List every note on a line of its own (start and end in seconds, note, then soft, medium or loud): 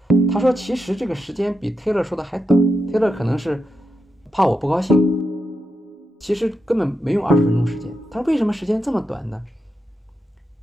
0.10 2.47 F#3 medium
0.10 2.47 A#3 medium
0.10 2.47 C#4 medium
0.10 2.47 G#4 medium
2.50 4.86 F#3 medium
2.50 4.87 A#3 medium
2.50 4.87 C#4 medium
2.50 4.87 G#4 medium
4.90 7.26 F#3 medium
4.90 7.27 C4 medium
4.90 7.27 D#4 medium
4.90 7.27 G#4 medium
7.30 8.83 F3 medium
7.30 8.83 C#4 medium
7.30 8.83 D#4 medium
7.30 8.83 G#4 medium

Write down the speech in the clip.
：“他说其实这个时间比 Taylor 说的还短。Taylor 可能是 怕我不高兴，其实根本没用二十分钟时间。他说为什么时间这么短呢？